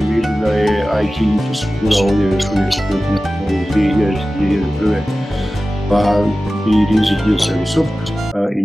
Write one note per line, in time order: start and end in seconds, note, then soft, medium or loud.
0.00 0.15 D2 medium
0.00 0.21 D3 medium
0.00 0.23 D4 medium
0.00 0.23 F#4 medium
0.00 0.24 A4 medium
0.23 0.38 D2 medium
0.23 0.44 D3 medium
0.23 0.45 D4 medium
0.23 0.46 F#4 medium
0.23 0.47 A4 medium
0.23 0.67 F#5 medium
0.45 0.61 D2 medium
0.45 0.81 D3 medium
0.45 1.38 A3 medium
0.45 0.81 D4 medium
0.45 0.81 F#4 medium
0.45 0.80 A4 medium
0.67 0.84 D2 medium
0.67 1.14 D4 medium
0.67 1.61 A5 loud
0.81 1.05 D4 soft
0.81 1.03 F#4 medium
0.81 1.02 A4 soft
0.91 1.08 D2 loud
0.91 1.84 F#4 medium
1.03 1.15 D4 soft
1.03 1.16 F#4 medium
1.03 1.15 A4 medium
1.15 1.31 D2 medium
1.15 1.36 D3 medium
1.15 1.37 D4 medium
1.15 1.38 F#4 medium
1.15 1.39 A4 medium
1.37 1.54 C3 medium
1.37 1.60 D3 medium
1.37 1.87 A3 medium
1.37 1.61 D4 medium
1.37 1.62 F#4 medium
1.37 1.63 A4 loud
1.61 1.77 A1 medium
1.61 1.73 D3 medium
1.61 1.74 D4 medium
1.61 1.73 F#4 medium
1.61 1.72 A4 medium
1.61 1.83 F#5 medium
1.73 1.85 D4 soft
1.73 1.85 F#4 soft
1.73 1.85 A4 soft
1.85 2.00 G1 medium
1.85 2.06 G3 medium
1.85 2.09 B3 medium
1.85 2.07 D4 medium
1.85 2.09 A4 medium
2.08 2.23 G1 medium
2.08 2.30 G3 medium
2.08 2.32 B3 medium
2.08 2.31 D4 medium
2.08 2.32 A4 medium
2.08 2.51 D5 medium
2.31 2.46 G1 medium
2.31 2.66 G3 medium
2.31 2.67 B3 medium
2.31 2.66 D4 medium
2.31 2.65 A4 medium
2.54 2.69 G1 medium
2.54 3.00 D4 medium
2.54 2.78 F#5 loud
2.66 2.89 B3 medium
2.66 2.90 D4 soft
2.66 2.87 A4 medium
2.77 2.92 G1 loud
2.77 3.70 A4 medium
2.77 2.90 E5 medium
2.88 3.01 B3 medium
2.88 3.02 D4 soft
2.88 3.00 A4 medium
2.88 3.26 D5 medium
3.00 3.15 G1 medium
3.00 3.22 G3 medium
3.00 3.24 B3 medium
3.00 3.24 D4 medium
3.04 3.25 A4 medium
3.24 3.39 E2 medium
3.24 3.46 G3 medium
3.24 3.48 B3 medium
3.24 3.47 D4 medium
3.24 3.48 A4 medium
3.24 3.48 G5 loud
3.47 3.62 E2 medium
3.47 3.59 G3 medium
3.47 3.59 B3 medium
3.47 3.59 D4 medium
3.47 3.58 A4 medium
3.47 3.72 E5 medium
3.59 3.70 B3 soft
3.59 3.70 D4 soft
3.59 3.70 A4 medium
3.69 3.85 D2 loud
3.69 3.93 D3 medium
3.69 3.90 F#3 medium
3.69 3.92 B3 medium
3.69 3.92 D4 medium
3.69 3.93 A4 medium
3.69 5.29 F#5 loud
3.91 4.08 D2 medium
3.91 4.15 F#3 medium
3.91 4.16 B3 medium
3.91 4.15 D4 medium
3.91 4.16 A4 medium
4.15 4.30 D2 medium
4.15 4.50 D3 medium
4.15 4.51 F#3 medium
4.15 5.07 A3 medium
4.15 4.51 B3 medium
4.15 4.51 D4 medium
4.15 4.49 A4 medium
4.39 4.54 D2 medium
4.39 4.84 B3 medium
4.50 4.74 B3 medium
4.50 4.75 D4 medium
4.50 4.72 A4 medium
4.62 4.77 D2 medium
4.62 5.55 A4 medium
4.73 4.86 B3 medium
4.73 4.85 D4 medium
4.73 4.85 A4 medium
4.85 5.00 D2 medium
4.85 5.08 F#3 medium
4.85 5.09 B3 medium
4.85 5.08 D4 medium
4.85 5.09 A4 medium
5.07 5.23 C3 medium
5.07 5.31 D3 medium
5.07 5.30 F#3 medium
5.07 5.55 A3 medium
5.07 5.32 B3 medium
5.07 5.31 D4 loud
5.07 5.33 A4 medium
5.30 5.46 F#1 loud
5.30 5.43 F#3 medium
5.30 5.43 B3 medium
5.30 5.44 D4 medium
5.35 5.41 A4 medium
5.43 5.55 B3 medium
5.43 5.56 D4 soft
5.43 5.54 A4 medium
5.54 5.97 G1 medium
5.54 5.89 G2 medium
5.54 5.90 D3 medium
5.54 5.90 G3 medium
5.54 5.90 B3 medium
5.54 5.90 D4 medium
5.54 5.89 G4 medium
5.90 6.00 G3 soft
5.90 6.01 B3 medium
5.90 6.01 D4 medium
5.90 6.01 G4 medium
6.00 6.21 G1 medium
6.00 6.12 G2 medium
6.00 6.13 D3 medium
6.00 6.13 G3 medium
6.00 6.12 B3 medium
6.00 6.12 D4 medium
6.00 6.10 G4 medium
6.04 6.47 A#5 loud
6.11 6.21 G3 soft
6.11 6.23 B3 soft
6.11 6.24 D4 soft
6.11 6.24 G4 soft
6.23 6.45 G1 medium
6.23 6.92 G2 medium
6.23 6.92 D3 medium
6.23 6.44 G3 medium
6.23 6.45 B3 medium
6.23 6.46 D4 medium
6.23 6.47 G4 medium
6.45 6.68 G2 medium
6.45 6.58 G3 medium
6.45 6.57 B3 medium
6.45 6.56 D4 medium
6.45 6.55 G4 medium
6.50 6.71 D6 medium
6.56 6.91 G3 soft
6.56 6.92 B3 soft
6.56 6.92 D4 soft
6.56 6.92 G4 medium
6.70 6.91 G1 medium
6.70 6.94 A#5 medium
6.92 7.14 G1 medium
6.92 7.16 G2 medium
6.92 7.16 D3 medium
6.92 7.15 G3 medium
6.92 7.16 B3 medium
6.92 7.16 D4 medium
6.92 7.17 G4 medium
6.97 7.17 G5 medium
7.15 7.37 A1 medium
7.15 7.83 A2 medium
7.15 7.27 E3 medium
7.15 7.84 A3 loud
7.15 7.28 C4 medium
7.15 7.28 E4 medium
7.15 7.26 A4 medium
7.15 7.40 F5 medium
7.28 7.39 C4 soft
7.28 7.39 E4 soft
7.28 7.39 A4 soft
7.38 7.60 A1 medium
7.38 7.74 A2 medium
7.38 7.74 E3 medium
7.38 7.74 C4 medium
7.38 7.72 E4 medium
7.38 7.70 A4 medium
7.38 8.30 E5 medium
7.62 7.83 A1 medium
7.71 7.84 C4 medium
7.71 7.85 E4 soft
7.71 7.84 A4 medium
7.84 8.06 A1 medium
7.84 7.96 A2 medium
7.84 7.97 E3 medium
7.84 8.31 A3 medium
7.84 7.97 C4 medium
7.84 7.97 E4 medium
7.84 7.97 A4 medium
7.98 8.07 C4 soft
7.98 8.08 E4 medium
7.98 8.08 A4 medium
8.07 8.29 A1 medium
8.07 8.29 E3 medium
8.07 8.30 C4 medium
8.07 8.31 E4 medium
8.07 8.31 A4 medium
8.17 8.31 F5 medium